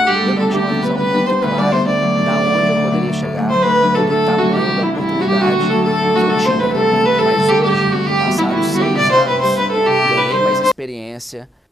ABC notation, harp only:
X:1
M:12/8
L:1/8
Q:3/8=135
K:Dmix
V:1 name="Harp"
G,, [G,B,D] [G,B,D] D,, [G,B,D] [G,B,D] G,, [G,B,D] [G,B,D] D,, [G,B,D] [G,B,D] | D,, [F,A,D] [F,A,D] A,, [F,A,D] [F,A,D] D,, [F,A,D] [F,A,D] A,, [F,A,D] [F,A,D] | D,, [F,A,D] [F,A,D] A,, [F,A,D] [F,A,D] C,, [E,G,C] [E,G,C] G,, [E,G,C] [E,G,C] | D,, [F,A,D] [F,A,D] A,, [F,A,D] [F,A,D] C,, [E,A,C] [E,A,C] C,, [E,A,C] [E,A,C] |
C,, [D,G,C] [D,G,C] G,, [D,G,C] [D,G,C] G,, [E,G,B,] [E,G,B,] D,, [E,G,B,] [E,G,B,] | C, [CDE] [CDE] G,, [CDE] [CDE] C, [CDE] [CDE] G,, [CDE] [CDE] |]